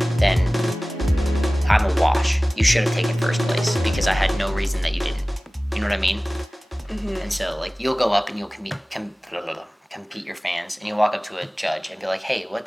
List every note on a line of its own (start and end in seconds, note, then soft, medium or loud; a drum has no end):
0.00 0.71 A#2 medium
0.00 snare loud
0.00 closed hi-hat medium
0.10 snare medium
0.19 kick loud
0.19 closed hi-hat medium
0.28 snare soft
0.36 kick loud
0.36 closed hi-hat medium
0.46 snare soft
0.54 snare loud
0.54 closed hi-hat medium
0.59 snare medium
0.59 closed hi-hat medium
0.64 snare medium
0.64 closed hi-hat medium
0.68 snare medium
0.68 closed hi-hat medium
0.72 closed hi-hat medium
0.82 snare medium
0.90 closed hi-hat medium
1.00 1.07 G#1 loud
1.00 snare medium
1.08 2.49 C#2 loud
1.08 kick loud
1.08 closed hi-hat medium
1.18 snare medium
1.26 snare soft
1.26 closed hi-hat medium
1.35 snare soft
1.44 snare loud
1.44 closed hi-hat medium
1.53 snare soft
1.61 closed hi-hat medium
1.71 kick loud
1.79 closed hi-hat medium
1.89 snare soft
1.97 snare loud
1.97 closed hi-hat medium
2.15 snare loud
2.15 closed hi-hat medium
2.24 snare medium
2.33 closed hi-hat medium
2.42 snare medium
2.50 closed hi-hat medium
2.60 kick loud
2.68 3.77 A#2 medium
2.68 closed hi-hat medium
2.86 snare loud
2.86 closed hi-hat medium
2.96 snare medium
3.04 snare loud
3.04 closed hi-hat medium
3.14 closed hi-hat soft
3.22 snare loud
3.22 closed hi-hat medium
3.31 snare soft
3.40 snare loud
3.40 closed hi-hat medium
3.49 snare loud
3.49 closed hi-hat medium
3.57 snare loud
3.57 closed hi-hat medium
3.67 snare loud
3.67 closed hi-hat medium
3.75 3.92 D#2 medium
3.75 snare loud
3.75 closed hi-hat medium
3.85 snare loud
3.85 closed hi-hat medium
3.93 5.35 F#1 loud
3.93 kick loud
3.93 closed hi-hat medium
3.93 impact medium
4.03 snare medium
4.11 snare soft
4.11 closed hi-hat medium
4.21 snare soft
4.29 snare loud
4.29 closed hi-hat medium
4.39 snare soft
4.47 snare soft
4.47 closed hi-hat medium
4.57 snare soft
4.65 closed hi-hat medium
4.74 snare soft
4.82 closed hi-hat medium
5.00 snare loud
5.00 closed hi-hat medium
5.10 snare medium
5.19 closed hi-hat medium
5.28 snare medium
5.36 closed hi-hat medium
5.46 kick medium
5.54 6.42 C#2 medium
5.54 closed hi-hat medium
5.72 snare loud
5.72 closed hi-hat medium
5.82 snare soft
5.90 kick loud
5.90 closed hi-hat medium
6.00 snare soft
6.08 kick loud
6.08 closed hi-hat medium
6.17 snare soft
6.26 snare medium
6.26 closed hi-hat medium
6.30 snare medium
6.30 closed hi-hat medium
6.35 snare medium
6.35 closed hi-hat medium
6.39 snare medium
6.39 closed hi-hat medium
6.43 closed hi-hat medium
6.53 snare medium
6.61 closed hi-hat medium
6.71 6.78 C#2 loud
6.71 snare medium
6.79 8.21 F#1 loud
6.79 kick loud
6.79 closed hi-hat medium
6.89 snare medium
6.97 snare soft
6.97 closed hi-hat medium
7.07 snare soft
7.15 snare loud
7.15 closed hi-hat medium
7.25 snare soft
7.33 closed hi-hat medium
7.43 kick medium
7.51 closed hi-hat medium
7.61 snare soft
7.69 closed hi-hat medium
7.87 snare loud
7.87 closed hi-hat medium
7.96 snare medium
8.04 snare loud
8.04 closed hi-hat medium
8.14 snare soft
8.22 closed hi-hat medium
8.32 snare loud
8.32 closed hi-hat medium
8.40 9.11 C#2 medium
8.40 snare soft
8.50 closed hi-hat medium
8.58 snare loud
8.58 closed hi-hat medium
8.68 snare soft
8.76 closed hi-hat medium
8.86 closed hi-hat soft
8.94 kick loud
8.94 closed hi-hat medium
9.04 snare soft
9.12 9.55 A1 medium
9.12 snare loud
9.12 closed hi-hat medium
9.21 closed hi-hat soft
9.29 closed hi-hat medium
9.39 snare soft
9.47 closed hi-hat medium
9.57 9.64 F#1 medium
9.57 snare medium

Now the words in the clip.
then I'm a wash. You should have taken first place because I had no reason that you didn't. You know what I mean? Mm-hmm. And so, like, you'll go up and you'll compete, com- compete your fans, and you'll walk up to a judge and be like, "Hey, what